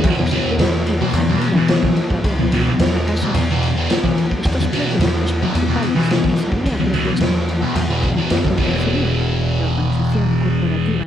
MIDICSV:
0, 0, Header, 1, 5, 480
1, 0, Start_track
1, 0, Tempo, 551978
1, 28, Time_signature, 4, 2, 24, 8
1, 9595, End_track
2, 0, Start_track
2, 0, Title_t, "Distorted electric guitar"
2, 0, Program_c, 0, 30
2, 278, Note_on_c, 0, 40, 77
2, 281, Note_on_c, 0, 47, 82
2, 291, Note_on_c, 0, 52, 83
2, 428, Note_off_c, 0, 40, 0
2, 429, Note_off_c, 0, 47, 0
2, 434, Note_off_c, 0, 52, 0
2, 877, Note_on_c, 0, 52, 79
2, 882, Note_on_c, 0, 47, 73
2, 888, Note_on_c, 0, 40, 67
2, 990, Note_off_c, 0, 40, 0
2, 990, Note_off_c, 0, 52, 0
2, 993, Note_off_c, 0, 47, 0
2, 1123, Note_on_c, 0, 52, 92
2, 1124, Note_on_c, 0, 47, 74
2, 1133, Note_on_c, 0, 40, 68
2, 1269, Note_off_c, 0, 47, 0
2, 1269, Note_off_c, 0, 52, 0
2, 1274, Note_off_c, 0, 40, 0
2, 1357, Note_on_c, 0, 52, 68
2, 1360, Note_on_c, 0, 47, 62
2, 1367, Note_on_c, 0, 40, 66
2, 1506, Note_off_c, 0, 52, 0
2, 1507, Note_off_c, 0, 47, 0
2, 1510, Note_off_c, 0, 40, 0
2, 2194, Note_on_c, 0, 40, 70
2, 2202, Note_on_c, 0, 47, 77
2, 2204, Note_on_c, 0, 52, 78
2, 2343, Note_off_c, 0, 40, 0
2, 2347, Note_off_c, 0, 47, 0
2, 2348, Note_off_c, 0, 52, 0
2, 2801, Note_on_c, 0, 52, 78
2, 2809, Note_on_c, 0, 47, 75
2, 2810, Note_on_c, 0, 40, 74
2, 2910, Note_off_c, 0, 52, 0
2, 2915, Note_off_c, 0, 40, 0
2, 2915, Note_off_c, 0, 47, 0
2, 3043, Note_on_c, 0, 52, 84
2, 3047, Note_on_c, 0, 47, 84
2, 3052, Note_on_c, 0, 40, 72
2, 3187, Note_off_c, 0, 52, 0
2, 3189, Note_off_c, 0, 47, 0
2, 3192, Note_off_c, 0, 40, 0
2, 3274, Note_on_c, 0, 52, 74
2, 3278, Note_on_c, 0, 47, 65
2, 3279, Note_on_c, 0, 40, 61
2, 3423, Note_off_c, 0, 52, 0
2, 3425, Note_off_c, 0, 40, 0
2, 3425, Note_off_c, 0, 47, 0
2, 4107, Note_on_c, 0, 40, 72
2, 4111, Note_on_c, 0, 47, 74
2, 4118, Note_on_c, 0, 52, 78
2, 4259, Note_off_c, 0, 40, 0
2, 4261, Note_off_c, 0, 47, 0
2, 4264, Note_off_c, 0, 52, 0
2, 4715, Note_on_c, 0, 52, 74
2, 4717, Note_on_c, 0, 47, 75
2, 4721, Note_on_c, 0, 40, 65
2, 4818, Note_off_c, 0, 40, 0
2, 4822, Note_off_c, 0, 47, 0
2, 4827, Note_off_c, 0, 52, 0
2, 4940, Note_on_c, 0, 52, 93
2, 4947, Note_on_c, 0, 47, 78
2, 4952, Note_on_c, 0, 40, 70
2, 5095, Note_off_c, 0, 52, 0
2, 5099, Note_off_c, 0, 47, 0
2, 5101, Note_off_c, 0, 40, 0
2, 5175, Note_on_c, 0, 52, 77
2, 5183, Note_on_c, 0, 47, 65
2, 5188, Note_on_c, 0, 40, 58
2, 5333, Note_off_c, 0, 52, 0
2, 5337, Note_off_c, 0, 47, 0
2, 5339, Note_off_c, 0, 40, 0
2, 6024, Note_on_c, 0, 40, 71
2, 6026, Note_on_c, 0, 47, 83
2, 6030, Note_on_c, 0, 52, 82
2, 6178, Note_off_c, 0, 40, 0
2, 6179, Note_off_c, 0, 47, 0
2, 6181, Note_off_c, 0, 52, 0
2, 6622, Note_on_c, 0, 52, 76
2, 6626, Note_on_c, 0, 47, 67
2, 6629, Note_on_c, 0, 40, 68
2, 6740, Note_off_c, 0, 40, 0
2, 6742, Note_off_c, 0, 52, 0
2, 6743, Note_off_c, 0, 47, 0
2, 6867, Note_on_c, 0, 52, 93
2, 6873, Note_on_c, 0, 47, 83
2, 6881, Note_on_c, 0, 40, 71
2, 7020, Note_off_c, 0, 52, 0
2, 7023, Note_off_c, 0, 47, 0
2, 7028, Note_off_c, 0, 40, 0
2, 7100, Note_on_c, 0, 52, 66
2, 7111, Note_on_c, 0, 40, 62
2, 7111, Note_on_c, 0, 47, 65
2, 7258, Note_off_c, 0, 52, 0
2, 7263, Note_off_c, 0, 40, 0
2, 7263, Note_off_c, 0, 47, 0
2, 7454, Note_on_c, 0, 40, 86
2, 7471, Note_on_c, 0, 47, 81
2, 7491, Note_on_c, 0, 52, 93
2, 9595, Note_off_c, 0, 40, 0
2, 9595, Note_off_c, 0, 47, 0
2, 9595, Note_off_c, 0, 52, 0
2, 9595, End_track
3, 0, Start_track
3, 0, Title_t, "Picked electric bass"
3, 0, Program_c, 1, 34
3, 32, Note_on_c, 1, 40, 97
3, 216, Note_off_c, 1, 40, 0
3, 502, Note_on_c, 1, 40, 85
3, 875, Note_off_c, 1, 40, 0
3, 985, Note_on_c, 1, 40, 114
3, 1170, Note_off_c, 1, 40, 0
3, 1345, Note_on_c, 1, 52, 85
3, 1715, Note_off_c, 1, 52, 0
3, 1830, Note_on_c, 1, 44, 92
3, 1947, Note_on_c, 1, 37, 81
3, 1960, Note_off_c, 1, 44, 0
3, 2317, Note_off_c, 1, 37, 0
3, 2428, Note_on_c, 1, 40, 85
3, 2797, Note_off_c, 1, 40, 0
3, 2907, Note_on_c, 1, 40, 107
3, 3369, Note_off_c, 1, 40, 0
3, 3509, Note_on_c, 1, 52, 79
3, 3691, Note_off_c, 1, 52, 0
3, 3871, Note_on_c, 1, 40, 99
3, 4053, Note_off_c, 1, 40, 0
3, 4339, Note_on_c, 1, 40, 80
3, 4711, Note_off_c, 1, 40, 0
3, 4824, Note_on_c, 1, 40, 95
3, 5008, Note_off_c, 1, 40, 0
3, 5185, Note_on_c, 1, 52, 78
3, 5555, Note_off_c, 1, 52, 0
3, 5669, Note_on_c, 1, 44, 84
3, 5790, Note_off_c, 1, 44, 0
3, 5790, Note_on_c, 1, 37, 81
3, 6159, Note_off_c, 1, 37, 0
3, 6258, Note_on_c, 1, 40, 75
3, 6632, Note_off_c, 1, 40, 0
3, 6741, Note_on_c, 1, 40, 96
3, 7114, Note_off_c, 1, 40, 0
3, 7224, Note_on_c, 1, 42, 74
3, 7440, Note_off_c, 1, 42, 0
3, 7465, Note_on_c, 1, 28, 90
3, 9595, Note_off_c, 1, 28, 0
3, 9595, End_track
4, 0, Start_track
4, 0, Title_t, "Muted distorted electric guitar strokes"
4, 159, Note_on_c, 9, 29, 49
4, 246, Note_off_c, 9, 29, 0
4, 515, Note_on_c, 9, 29, 42
4, 602, Note_off_c, 9, 29, 0
4, 1001, Note_on_c, 9, 29, 43
4, 1088, Note_off_c, 9, 29, 0
4, 1595, Note_on_c, 9, 29, 49
4, 1682, Note_off_c, 9, 29, 0
4, 2079, Note_on_c, 9, 29, 45
4, 2166, Note_off_c, 9, 29, 0
4, 2443, Note_on_c, 9, 29, 40
4, 2530, Note_off_c, 9, 29, 0
4, 2925, Note_on_c, 9, 29, 39
4, 3012, Note_off_c, 9, 29, 0
4, 3514, Note_on_c, 9, 29, 46
4, 3601, Note_off_c, 9, 29, 0
4, 4002, Note_on_c, 9, 29, 47
4, 4089, Note_off_c, 9, 29, 0
4, 4348, Note_on_c, 9, 29, 42
4, 4435, Note_off_c, 9, 29, 0
4, 4828, Note_on_c, 9, 29, 44
4, 4915, Note_off_c, 9, 29, 0
4, 5423, Note_on_c, 9, 29, 50
4, 5510, Note_off_c, 9, 29, 0
4, 5907, Note_on_c, 9, 29, 49
4, 5994, Note_off_c, 9, 29, 0
4, 6264, Note_on_c, 9, 29, 42
4, 6351, Note_off_c, 9, 29, 0
4, 6751, Note_on_c, 9, 29, 40
4, 6838, Note_off_c, 9, 29, 0
4, 7345, Note_on_c, 9, 29, 47
4, 7432, Note_off_c, 9, 29, 0
4, 9595, End_track
5, 0, Start_track
5, 0, Title_t, "Drums"
5, 31, Note_on_c, 9, 49, 94
5, 33, Note_on_c, 9, 36, 116
5, 118, Note_off_c, 9, 49, 0
5, 120, Note_off_c, 9, 36, 0
5, 270, Note_on_c, 9, 51, 61
5, 357, Note_off_c, 9, 51, 0
5, 513, Note_on_c, 9, 51, 75
5, 520, Note_on_c, 9, 38, 97
5, 600, Note_off_c, 9, 51, 0
5, 607, Note_off_c, 9, 38, 0
5, 752, Note_on_c, 9, 51, 58
5, 839, Note_off_c, 9, 51, 0
5, 987, Note_on_c, 9, 51, 67
5, 1074, Note_off_c, 9, 51, 0
5, 1229, Note_on_c, 9, 51, 52
5, 1316, Note_off_c, 9, 51, 0
5, 1463, Note_on_c, 9, 51, 77
5, 1471, Note_on_c, 9, 38, 111
5, 1550, Note_off_c, 9, 51, 0
5, 1558, Note_off_c, 9, 38, 0
5, 1589, Note_on_c, 9, 36, 80
5, 1676, Note_off_c, 9, 36, 0
5, 1708, Note_on_c, 9, 51, 55
5, 1795, Note_off_c, 9, 51, 0
5, 1830, Note_on_c, 9, 36, 64
5, 1917, Note_off_c, 9, 36, 0
5, 1949, Note_on_c, 9, 51, 75
5, 1951, Note_on_c, 9, 36, 95
5, 2036, Note_off_c, 9, 51, 0
5, 2038, Note_off_c, 9, 36, 0
5, 2190, Note_on_c, 9, 51, 57
5, 2277, Note_off_c, 9, 51, 0
5, 2430, Note_on_c, 9, 51, 75
5, 2437, Note_on_c, 9, 38, 89
5, 2517, Note_off_c, 9, 51, 0
5, 2524, Note_off_c, 9, 38, 0
5, 2675, Note_on_c, 9, 51, 59
5, 2762, Note_off_c, 9, 51, 0
5, 2908, Note_on_c, 9, 51, 83
5, 2995, Note_off_c, 9, 51, 0
5, 3154, Note_on_c, 9, 51, 56
5, 3241, Note_off_c, 9, 51, 0
5, 3391, Note_on_c, 9, 51, 85
5, 3399, Note_on_c, 9, 38, 107
5, 3478, Note_off_c, 9, 51, 0
5, 3486, Note_off_c, 9, 38, 0
5, 3511, Note_on_c, 9, 36, 72
5, 3598, Note_off_c, 9, 36, 0
5, 3633, Note_on_c, 9, 51, 55
5, 3720, Note_off_c, 9, 51, 0
5, 3752, Note_on_c, 9, 36, 68
5, 3839, Note_off_c, 9, 36, 0
5, 3871, Note_on_c, 9, 51, 87
5, 3872, Note_on_c, 9, 36, 96
5, 3958, Note_off_c, 9, 51, 0
5, 3959, Note_off_c, 9, 36, 0
5, 4113, Note_on_c, 9, 51, 58
5, 4200, Note_off_c, 9, 51, 0
5, 4240, Note_on_c, 9, 38, 31
5, 4327, Note_off_c, 9, 38, 0
5, 4352, Note_on_c, 9, 51, 76
5, 4360, Note_on_c, 9, 38, 92
5, 4439, Note_off_c, 9, 51, 0
5, 4447, Note_off_c, 9, 38, 0
5, 4592, Note_on_c, 9, 51, 57
5, 4679, Note_off_c, 9, 51, 0
5, 4826, Note_on_c, 9, 51, 69
5, 4913, Note_off_c, 9, 51, 0
5, 5066, Note_on_c, 9, 51, 50
5, 5153, Note_off_c, 9, 51, 0
5, 5195, Note_on_c, 9, 38, 29
5, 5282, Note_off_c, 9, 38, 0
5, 5308, Note_on_c, 9, 51, 76
5, 5316, Note_on_c, 9, 38, 99
5, 5395, Note_off_c, 9, 51, 0
5, 5403, Note_off_c, 9, 38, 0
5, 5428, Note_on_c, 9, 36, 78
5, 5515, Note_off_c, 9, 36, 0
5, 5552, Note_on_c, 9, 51, 51
5, 5639, Note_off_c, 9, 51, 0
5, 5668, Note_on_c, 9, 36, 63
5, 5755, Note_off_c, 9, 36, 0
5, 5788, Note_on_c, 9, 36, 98
5, 5792, Note_on_c, 9, 51, 73
5, 5875, Note_off_c, 9, 36, 0
5, 5879, Note_off_c, 9, 51, 0
5, 6031, Note_on_c, 9, 51, 53
5, 6118, Note_off_c, 9, 51, 0
5, 6265, Note_on_c, 9, 51, 64
5, 6273, Note_on_c, 9, 38, 88
5, 6352, Note_off_c, 9, 51, 0
5, 6360, Note_off_c, 9, 38, 0
5, 6509, Note_on_c, 9, 51, 55
5, 6596, Note_off_c, 9, 51, 0
5, 6744, Note_on_c, 9, 51, 75
5, 6831, Note_off_c, 9, 51, 0
5, 6984, Note_on_c, 9, 51, 52
5, 6985, Note_on_c, 9, 36, 68
5, 7071, Note_off_c, 9, 51, 0
5, 7072, Note_off_c, 9, 36, 0
5, 7218, Note_on_c, 9, 51, 78
5, 7226, Note_on_c, 9, 38, 112
5, 7305, Note_off_c, 9, 51, 0
5, 7313, Note_off_c, 9, 38, 0
5, 7344, Note_on_c, 9, 36, 77
5, 7431, Note_off_c, 9, 36, 0
5, 7456, Note_on_c, 9, 49, 69
5, 7463, Note_on_c, 9, 36, 94
5, 7543, Note_off_c, 9, 49, 0
5, 7550, Note_off_c, 9, 36, 0
5, 9595, End_track
0, 0, End_of_file